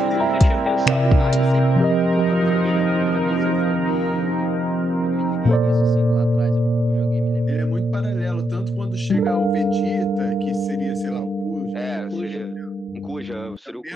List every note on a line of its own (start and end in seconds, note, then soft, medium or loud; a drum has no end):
0.00 0.81 G3 medium
0.00 5.44 C4 medium
0.00 1.75 E4 medium
0.00 0.82 G4 medium
0.00 0.83 A#4 medium
0.00 0.84 A#4 medium
0.00 0.19 D5 medium
0.00 0.19 G5 medium
0.20 0.64 E5 medium
0.20 0.64 A#5 medium
0.41 kick medium
0.41 closed hi-hat medium
0.66 0.88 D5 medium
0.66 1.10 G5 medium
0.86 1.79 C3 medium
0.86 1.78 C3 medium
0.86 1.77 C4 medium
0.86 1.78 A#4 medium
0.86 1.80 A#4 medium
0.86 1.80 D5 medium
0.86 finger snap loud
0.86 closed hi-hat medium
0.90 1.81 E5 medium
1.11 kick medium
1.33 closed hi-hat medium
1.76 5.43 F3 medium
1.76 5.45 F3 medium
1.76 5.44 C4 medium
1.76 5.45 D#4 medium
1.76 5.45 A#4 medium
1.80 5.45 G4 medium
1.80 5.46 A#4 medium
1.80 5.47 D#5 medium
5.45 9.12 A#2 medium
5.45 9.13 A#3 medium
5.49 9.14 A4 medium
5.49 9.15 C5 medium
5.53 9.16 D5 medium
9.10 12.86 G3 medium
9.14 12.90 D4 medium
9.18 12.94 A4 medium
9.22 12.99 A#4 medium
9.27 13.03 F5 medium